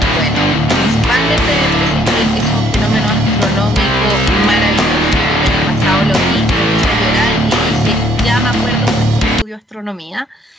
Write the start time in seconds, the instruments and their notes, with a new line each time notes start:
0.01 picked electric bass D1, distorted electric guitar D2 A2, kick, crash
0.19 picked electric bass D1, distorted electric guitar D2 A2
0.36 picked electric bass G1, distorted electric guitar G2 D3, crash
0.53 picked electric bass D1, distorted electric guitar D2 A2
0.69 picked electric bass F1, distorted electric guitar F2 C3, snare, crash
0.87 picked electric bass D1, distorted electric guitar D2 A2
1.04 picked electric bass A1, distorted electric guitar A2 E3 A3, kick, crash
1.38 picked electric bass D1, distorted electric guitar D2 A2 D3, kick, crash
1.72 crash
1.89 picked electric bass D1, distorted electric guitar D2 A2
2.06 picked electric bass D#1, distorted electric guitar D#2 A#2, snare, crash
2.23 picked electric bass D1, distorted electric guitar D2 A2
2.40 picked electric bass D1, distorted electric guitar D2 A2, crash
2.74 picked electric bass D1, distorted electric guitar D2 A2, kick, crash
2.92 picked electric bass D1, distorted electric guitar D2 A2
3.08 picked electric bass D1, distorted electric guitar D2 A2, crash
3.26 picked electric bass D1, distorted electric guitar D2 A2
3.41 picked electric bass D1, distorted electric guitar D2 A2, snare, crash
3.76 picked electric bass C2, distorted electric guitar C3 G3 C4, kick, crash
4.10 crash
4.27 picked electric bass D1, distorted electric guitar D2 A2 D3, kick
4.43 crash
4.77 picked electric bass D#1, distorted electric guitar D#2 A#2 D#3, snare, crash
5.12 picked electric bass D1, distorted electric guitar D2 A2 D3, kick, crash
5.46 picked electric bass D1, distorted electric guitar D2 A2, kick, crash
5.64 picked electric bass D1, distorted electric guitar D2 A2
5.80 picked electric bass G1, distorted electric guitar G2 D3, crash
6.00 picked electric bass D1, distorted electric guitar D2 A2
6.14 picked electric bass F1, snare, crash
6.18 distorted electric guitar F2 C3
6.34 picked electric bass D1, distorted electric guitar D2 A2
6.49 picked electric bass A1, distorted electric guitar A2 E3 A3, kick, crash
6.83 picked electric bass D1, distorted electric guitar D2 A2 D3, kick, crash
7.17 crash
7.35 picked electric bass D1, distorted electric guitar D2 A2
7.51 picked electric bass D#1, distorted electric guitar D#2 A#2, snare, crash
7.69 picked electric bass D1, distorted electric guitar D2 A2
7.85 picked electric bass D1, distorted electric guitar D2 A2, crash
8.19 picked electric bass D1, distorted electric guitar D2 A2, kick, crash
8.36 picked electric bass D1, distorted electric guitar D2 A2
8.53 picked electric bass D1, distorted electric guitar D2 A2, crash
8.70 picked electric bass D1, distorted electric guitar D2 A2
8.87 picked electric bass D1, distorted electric guitar D2 A2, snare, crash
9.21 picked electric bass D1, distorted electric guitar D2 A2, kick, crash
9.38 distorted electric guitar D#2 A#2, kick